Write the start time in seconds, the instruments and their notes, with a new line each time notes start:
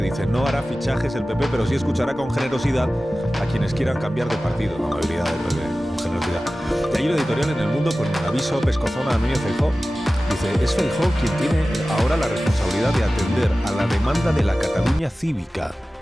Already playing: tine electric piano D#3 F4 A#4 C5 D5, string machine A#3 A5
0.11 clean electric guitar D4 D#4 F4 C5, tambourine
0.23 fingered electric bass A#1
0.35 fingered electric bass A#1, muted clean electric guitar stroke, clap
0.46 fingered electric bass A#1, clean electric guitar D4 D#4 F4 A#4, clap
0.71 muted fingered electric bass stroke
0.84 fingered electric bass A#1, tambourine
0.94 fingered electric bass A#1, tine electric piano A#3 D4 F4 D5 A5, clean electric guitar D4 A4 A#4, tambourine
1.08 tambourine
1.18 muted clean electric guitar stroke, high conga
1.31 fingered electric bass A#1, muted clean electric guitar stroke, tambourine
1.42 clean electric guitar D4 A4 A#4, clap
1.67 fingered electric bass F2, low conga
1.80 tine electric piano A#3 D4 F4 D5 A5, tambourine
1.91 tambourine, high conga
2.03 clean electric guitar D4 A4 A#4, tambourine
2.28 fingered electric bass A#2, muted clean electric guitar stroke, tambourine
2.38 clean electric guitar D4 A4 A#4, clap
2.53 tambourine
2.62 fingered electric bass A#1, clean electric guitar D4 D#4 F4 A#4
2.76 fingered electric bass D#2, tambourine
2.86 fingered electric bass A#1, tine electric piano D#3 F4 A#4 C5 D5, tambourine
3.01 tambourine
3.10 muted clean electric guitar stroke, high conga
3.24 fingered electric bass A#1, muted clean electric guitar stroke, tambourine
3.34 clean electric guitar D4 D#4 F4 A#4, clap, tambourine
3.59 fingered electric bass A#1, low conga
3.71 tine electric piano D#3 F4 A#4 C5 D5, tambourine
3.82 fingered electric bass F2, tambourine, high conga
3.96 clean electric guitar D4 D#4 F4 A#4, tambourine
4.20 muted clean electric guitar stroke, clap, tambourine
4.30 clean electric guitar D4 D#4 F4 A#4, clap
4.44 fingered electric bass A#1
4.55 fingered electric bass A#1
4.69 tambourine
4.78 fingered electric bass A#1, tine electric piano A#3 D4 F4 D5 A5, string machine D5 D6, riser
4.92 high woodblock
5.02 clean electric guitar D4 A4 A#4, open hi-hat, high conga
5.16 fingered electric bass A#1, tambourine
5.27 clap, tambourine
5.39 clean electric guitar D4 A4 A#4, tambourine
5.50 fingered electric bass F2, open hi-hat, low conga
5.63 tine electric piano A#3 D4 F4 D5 A5, tambourine
5.75 tambourine
5.88 tambourine
5.99 open hi-hat
6.12 fingered electric bass A#2, tambourine
6.23 clap
6.35 muted clean electric guitar stroke
6.46 fingered electric bass A#1, clean electric guitar D4 D#4 F4 A#4, open hi-hat, high woodblock
6.60 fingered electric bass D#2, tambourine
6.70 fingered electric bass A#1, tine electric piano D#3 F4 A#4 C5 D5, tambourine
6.84 high woodblock
6.94 clean electric guitar D4 D#4 F4 A#4, open hi-hat, high conga
7.08 fingered electric bass A#1, tambourine
7.18 clap, tambourine
7.31 clean electric guitar D4 D#4 F4 A#4, tambourine
7.42 fingered electric bass A#1, open hi-hat, low conga
7.55 tine electric piano D#3 F4 A#4 C5 D5, tambourine
7.67 fingered electric bass A#1, tambourine
7.81 tambourine
7.91 fingered electric bass A#1, open hi-hat
8.04 fingered electric bass A#1, clap, tambourine
8.15 fingered electric bass A#1, clap
8.28 muted clean electric guitar stroke, tambourine, high woodblock
8.38 muted clean electric guitar stroke, muted fingered electric bass stroke, open hi-hat
8.51 fingered electric bass A#1, muted clean electric guitar stroke, tambourine
8.63 tine electric piano A#3 D4 F4 D5 A5, kick
8.76 tambourine, high woodblock
8.86 clean electric guitar D4 A4 A#4, open hi-hat, high conga
9.00 fingered electric bass A#1, tambourine
9.11 kick, clap
9.24 clean electric guitar D4 A4 A#4, tambourine
9.35 fingered electric bass F2, open hi-hat, low conga
9.48 tine electric piano A#3 D4 F4 D5 A5, tambourine
9.59 kick, tambourine
9.72 tambourine
9.83 open hi-hat
9.95 fingered electric bass A#2, tambourine
10.06 kick, clap, tambourine
10.19 muted clean electric guitar stroke, tambourine
10.30 fingered electric bass A#1, clean electric guitar D4 D#4 F4 A#4, open hi-hat, high woodblock
10.44 fingered electric bass D#2, tambourine
10.54 tine electric piano D#3 F4 A#4 C5 D5, kick, tambourine
10.68 tambourine, high woodblock
10.78 clean electric guitar D4 D#4 F4 A#4, open hi-hat, high conga
10.92 fingered electric bass A#1, tambourine
11.03 kick, clap
11.15 clean electric guitar D4 D#4 F4 A#4, tambourine
11.27 fingered electric bass A#1, open hi-hat, low conga
11.39 tine electric piano D#3 F4 A#4 C5 D5, tambourine
11.51 kick, tambourine, high conga
11.65 tambourine
11.75 open hi-hat
11.88 clap, tambourine
11.99 kick, clap, tambourine
12.12 fingered electric bass A#1, muted clean electric guitar stroke, tambourine, high woodblock
12.22 fingered electric bass A#1, muted clean electric guitar stroke, open hi-hat
12.36 muted clean electric guitar stroke, tambourine
12.46 fingered electric bass A#1, tine electric piano A#3 D4 F4 D5 A5, clean electric guitar D4 F4 A4 A#4, string machine D5 D6, kick, crash, downlifter
12.71 open hi-hat
12.85 fingered electric bass A#1
12.95 kick, clap
13.08 clean electric guitar D4 F4 A4 A#4
13.19 fingered electric bass F2, open hi-hat
13.32 tine electric piano A#3 D4 F4 D5 A5
13.42 clean electric guitar D4 F4 A4 A#4, kick
13.67 open hi-hat
13.80 fingered electric bass A#2, clean electric guitar D4 F4 A4 A#4
13.91 kick, clap
14.05 high woodblock
14.14 fingered electric bass A#1, clean electric guitar D#4 F4 A#4 D5, open hi-hat
14.28 fingered electric bass D#2
14.38 fingered electric bass A#1, tine electric piano D#4 F4 A#4 C5 D5, kick
14.63 open hi-hat
14.76 fingered electric bass A#1
14.87 kick, clap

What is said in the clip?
Dice, no hará fichajes el PP, pero sí escuchará con generosidad a quienes quieran cambiar de partido. Amabilidad del PP, con generosidad. Y hay un editorial en El Mundo con aviso pescozona a Núñez Feijó. Dice, es Feijó quien tiene ahora la responsabilidad de atender a la demanda de la Cataluña cívica.